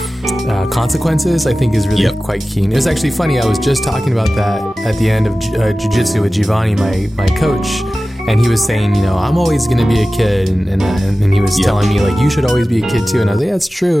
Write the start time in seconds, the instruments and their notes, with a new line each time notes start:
Already playing: tonewheel organ B1
0.23 hollow-body jazz guitar G3 B3 F#4 A4, tonewheel organ G4
0.39 closed hi-hat
0.76 tonewheel organ D#4
0.89 tonewheel organ C#2, kick, open hi-hat
1.40 closed hi-hat
1.74 open hi-hat
1.90 tonewheel organ G#1, kick, open hi-hat
2.40 closed hi-hat
2.74 hollow-body jazz guitar B3 E4 G4, open hi-hat
2.90 tonewheel organ C2, kick, open hi-hat
3.26 tonewheel organ F#4
3.42 hollow-body jazz guitar B3 E4 G4, closed hi-hat
3.76 tonewheel organ G4, open hi-hat
3.91 tonewheel organ G2 A4, kick, open hi-hat
4.25 tonewheel organ G4, kick, ride
4.76 tonewheel organ G2 E4, open hi-hat
4.92 tonewheel organ A#1, kick, open hi-hat
5.43 closed hi-hat
5.77 tonewheel organ A#1
5.92 tonewheel organ F2, hollow-body jazz guitar G#3 D4 G4, kick, open hi-hat
6.43 closed hi-hat
6.77 hollow-body jazz guitar G3 C4 D4, open hi-hat
6.93 tonewheel organ A1, kick, open hi-hat
7.18 tonewheel organ E4
7.27 tonewheel organ F#4, kick, ride
7.43 hollow-body jazz guitar G3 C4 D4
7.79 tonewheel organ G4
7.93 tonewheel organ C2 A4, kick, open hi-hat
8.19 tonewheel organ F#4
8.30 tonewheel organ G4
8.43 closed hi-hat
8.71 tonewheel organ D4
8.78 tonewheel organ C2 F4
8.94 tonewheel organ D2, kick, open hi-hat
9.45 closed hi-hat
9.79 hollow-body jazz guitar D3 A#3 C4 F#4
9.95 tonewheel organ A#1, kick, open hi-hat
10.45 tonewheel organ D2, closed hi-hat
10.80 hollow-body jazz guitar G3 B3 F#4 A4, open hi-hat
10.96 tonewheel organ G1, kick, open hi-hat
11.32 tonewheel organ F#4
11.47 closed hi-hat
11.81 tonewheel organ G4, snare, open hi-hat
11.95 tonewheel organ D2 G4, hollow-body jazz guitar G3 B3 F#4 A4, kick, open hi-hat
12.00 tonewheel organ A4
12.48 tonewheel organ B4, closed hi-hat
12.64 tonewheel organ F#2
12.80 tonewheel organ G2 A#4, hollow-body jazz guitar F#3 A#3 E4 G#4
12.98 tonewheel organ F#2, kick, open hi-hat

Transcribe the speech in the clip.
uh, consequences, I think is really yep. quite keen. It was actually funny. I was just talking about that at the end of uh, jujitsu with Giovanni, my my coach, and he was saying, you know, I'm always going to be a kid, and and, and he was telling me like you should always be a kid too, and I was like, yeah, it's true.